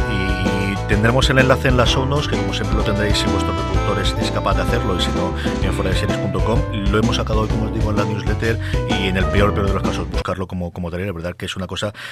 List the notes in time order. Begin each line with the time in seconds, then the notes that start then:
Already playing: D#4 F#4
0.00 B1 B2 B3 A4 B4
0.27 D#4 F#4 A4 B4, kick, closed hi-hat
0.37 G#1
0.44 A1 D#4 F#4 A4 B4, snare, closed hi-hat
0.61 closed hi-hat
0.75 A1 D#4 F#4 A4 B4, closed hi-hat
0.91 B1 A2 D#4 F#4 A4 B4, kick, closed hi-hat
1.08 closed hi-hat
1.22 B1 D#4 F#4 A4 B4, kick, closed hi-hat
1.37 D#2 B3 D#4 F#4 A4 B4, snare, closed hi-hat
1.69 D#2 F#2 A3 D#4 F#4 A4 B4, kick, closed hi-hat
1.77 snare
1.86 E1 E2 E3 D4 E4 G4 B4, kick, closed hi-hat
2.16 D4 E4 G4 D5, closed hi-hat
2.25 G1
2.32 A1 B3 D4 E4 G4 B4, snare, closed hi-hat
2.48 closed hi-hat
2.63 A1 C4 D4 E4 G4 B4, closed hi-hat
2.72 kick
2.79 B1 D2 D4 E4 G4 B4, kick, closed hi-hat
2.95 closed hi-hat
3.10 B1 D4 E4 G4 A4, kick, closed hi-hat
3.26 E2 B3 D4 E4 G4 B4, snare, closed hi-hat
3.56 B1 G2 A3 D4 E4 G4 D5, closed hi-hat
3.65 snare
3.74 A1 A2 A3 C4 E4 G4 A4, kick, closed hi-hat
4.04 C4 E4 G4 A4, kick, closed hi-hat
4.14 G1 D4
4.20 A1 C4 E4 G4 C5, snare, closed hi-hat
4.25 A4
4.51 A1 C4 D4 E4 G4 A4, kick, closed hi-hat
4.55 C4
4.68 C2 G2 C3 C4 E4 G4 B4, kick, snare
4.97 C2 C4 E4 G4 C5, snare
5.07 snare
5.14 E2 C4 E4 G4 B4, snare
5.30 D2
5.44 A#1 G2 B3 C4 E4 G4 B4, snare
5.54 B1, snare
5.62 C2 B2 C3 E3 C4 D4, kick, crash
5.92 G1 D4 C5, kick, closed hi-hat
6.08 C3 C4 E4 B4 E5, snare, closed hi-hat
6.39 G1 A2 E4 B4, kick, closed hi-hat
6.56 D4 C5, kick, closed hi-hat
6.86 B1, kick, closed hi-hat
7.02 C2 C4 E4 B4, snare, closed hi-hat
7.33 A#1 G2 B3, kick, closed hi-hat
7.41 snare
7.49 B1 B2 D#3 A3 B3 C#4, kick, closed hi-hat
7.79 F#1 D#4, kick, closed hi-hat
7.95 B2 D#4 A4 B4, snare, closed hi-hat
8.26 F#1 A2 F#4, kick, closed hi-hat
8.42 F#1 D#4, closed hi-hat
8.73 B2 B4, kick, closed hi-hat
8.89 B1 B3 D#4 A4 B4 F#5, snare, closed hi-hat
9.20 D#2 F#2 A3 D#5, kick, closed hi-hat
9.29 snare
9.36 E2 D3 G3 B3 E4, kick, closed hi-hat
9.40 D5
9.66 B1 D4, kick, closed hi-hat
9.83 D4 G4 B4, snare, closed hi-hat
10.14 D2 A2 E4 B4, kick, closed hi-hat